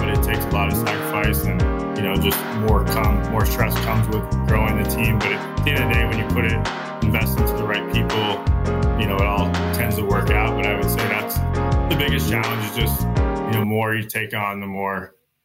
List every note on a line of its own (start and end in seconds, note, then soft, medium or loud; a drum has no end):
0.00 0.44 F1 loud
0.00 1.62 F3 medium
0.00 1.61 G#3 medium
0.00 1.60 A#3 medium
0.00 1.61 C#4 medium
0.00 1.56 G#4 medium
0.00 1.62 G#4 medium
0.00 1.56 F5 medium
0.00 1.57 G#5 medium
0.00 4.45 C#6 medium
0.15 kick loud
0.15 closed hi-hat medium
0.15 cabasa soft
0.35 clap soft
0.35 cabasa soft
0.51 0.72 D#2 medium
0.51 closed hi-hat medium
0.70 0.83 A#2 medium
0.70 1.67 D#3 loud
0.70 cabasa medium
0.87 clap loud
0.87 closed hi-hat medium
0.87 cabasa soft
1.07 cabasa soft
1.23 1.38 C#2 medium
1.23 closed hi-hat medium
1.43 1.55 A#1 loud
1.43 cabasa medium
1.58 2.82 D#3 medium
1.58 2.83 G3 medium
1.58 2.83 A#3 medium
1.58 2.83 C#4 medium
1.58 7.34 G4 medium
1.58 2.84 G4 medium
1.58 7.34 D#5 medium
1.58 7.34 A#5 medium
1.58 kick loud
1.58 closed hi-hat medium
1.58 cabasa soft
1.79 cabasa soft
1.96 closed hi-hat medium
2.15 2.28 D#2 loud
2.15 cabasa medium
2.32 clap loud
2.32 closed hi-hat medium
2.32 cabasa soft
2.52 cabasa soft
2.68 3.51 A#1 loud
2.68 kick loud
2.68 closed hi-hat medium
2.86 4.44 D#3 medium
2.86 4.45 G3 medium
2.86 4.45 A#3 medium
2.86 4.45 C#4 medium
2.86 4.46 G4 medium
2.86 closed hi-hat soft
2.86 cabasa medium
3.04 kick loud
3.04 closed hi-hat medium
3.04 cabasa soft
3.24 cabasa soft
3.40 kick medium
3.40 closed hi-hat medium
3.60 4.24 A#1 loud
3.60 cabasa medium
3.77 clap loud
3.77 closed hi-hat medium
3.77 cabasa soft
3.96 cabasa soft
4.13 closed hi-hat medium
4.32 4.96 C2 loud
4.32 cabasa medium
4.48 5.71 D#3 medium
4.48 5.72 G3 medium
4.48 5.72 A#3 medium
4.48 5.73 C4 medium
4.48 5.73 G4 medium
4.48 7.35 C6 medium
4.48 kick loud
4.48 closed hi-hat medium
4.48 cabasa soft
4.68 cabasa soft
4.85 closed hi-hat medium
5.04 5.17 C2 loud
5.04 cabasa medium
5.21 clap loud
5.21 closed hi-hat medium
5.21 cabasa soft
5.41 cabasa soft
5.58 6.22 G1 loud
5.58 closed hi-hat medium
5.75 7.33 D#3 medium
5.75 7.34 G3 medium
5.75 7.34 A#3 medium
5.75 7.34 C4 medium
5.75 7.35 G4 medium
5.75 closed hi-hat soft
5.75 cabasa medium
5.94 kick loud
5.94 closed hi-hat medium
5.94 cabasa soft
6.13 clap soft
6.13 cabasa soft
6.30 6.51 F2 medium
6.30 closed hi-hat medium
6.49 6.61 G1 medium
6.49 cabasa medium
6.66 clap loud
6.66 closed hi-hat medium
6.66 cabasa soft
6.85 cabasa soft
7.02 7.16 D#2 medium
7.02 closed hi-hat medium
7.21 7.34 C2 loud
7.21 cabasa medium
7.37 8.61 F3 medium
7.37 8.61 G#3 medium
7.37 8.61 A#3 medium
7.37 8.62 C#4 medium
7.37 13.13 G#4 medium
7.37 8.62 G#4 medium
7.37 13.12 F5 medium
7.37 13.64 A#5 medium
7.37 13.13 C#6 medium
7.37 kick loud
7.37 closed hi-hat medium
7.37 cabasa soft
7.57 cabasa soft
7.74 closed hi-hat medium
7.93 8.06 A#1 loud
7.93 cabasa medium
8.11 clap loud
8.11 closed hi-hat medium
8.11 cabasa soft
8.30 cabasa soft
8.47 9.30 F1 loud
8.47 kick loud
8.47 closed hi-hat medium
8.64 10.23 F3 medium
8.64 10.23 G#3 medium
8.64 10.23 A#3 medium
8.64 10.24 C#4 medium
8.64 10.24 G#4 medium
8.64 closed hi-hat soft
8.64 cabasa medium
8.83 kick loud
8.83 closed hi-hat medium
8.83 cabasa soft
9.02 cabasa soft
9.19 kick medium
9.19 closed hi-hat medium
9.38 10.02 F2 loud
9.38 9.52 G#3 medium
9.38 cabasa medium
9.55 9.99 G#3 medium
9.55 clap loud
9.55 closed hi-hat medium
9.55 cabasa soft
9.74 cabasa soft
9.91 closed hi-hat medium
10.10 10.74 A#1 medium
10.10 10.22 A#3 medium
10.10 cabasa medium
10.25 11.50 F3 medium
10.25 11.50 G#3 medium
10.25 11.50 A#3 medium
10.25 10.40 A#3 medium
10.25 11.51 C#4 medium
10.25 11.51 G#4 medium
10.25 kick loud
10.25 closed hi-hat medium
10.25 cabasa soft
10.47 cabasa soft
10.64 closed hi-hat medium
10.83 10.95 A#1 loud
10.83 cabasa medium
11.00 11.12 A#3 medium
11.00 clap loud
11.00 closed hi-hat medium
11.00 cabasa soft
11.19 11.30 A#3 medium
11.19 cabasa soft
11.36 12.01 F1 loud
11.36 closed hi-hat medium
11.53 13.12 F3 medium
11.53 13.12 G#3 medium
11.53 13.12 A#3 medium
11.53 13.13 C#4 medium
11.53 13.13 G#4 medium
11.53 closed hi-hat soft
11.53 cabasa medium
11.72 kick loud
11.72 closed hi-hat medium
11.72 cabasa soft
11.91 clap soft
11.91 cabasa soft
12.08 12.29 D#2 loud
12.08 closed hi-hat medium
12.27 12.39 A#2 medium
12.27 cabasa medium
12.44 clap loud
12.44 closed hi-hat medium
12.44 cabasa soft
12.64 cabasa soft
12.80 12.94 C#2 medium
12.80 closed hi-hat medium
13.00 13.12 A#1 loud
13.00 cabasa medium
13.15 13.64 D#3 medium
13.15 13.64 G3 medium
13.15 13.64 A#3 medium
13.15 13.64 C#4 medium
13.15 13.64 G4 medium
13.15 13.64 D#5 medium
13.15 13.64 C#6 medium
13.15 kick loud
13.15 closed hi-hat medium
13.15 cabasa soft
13.36 cabasa soft
13.53 closed hi-hat medium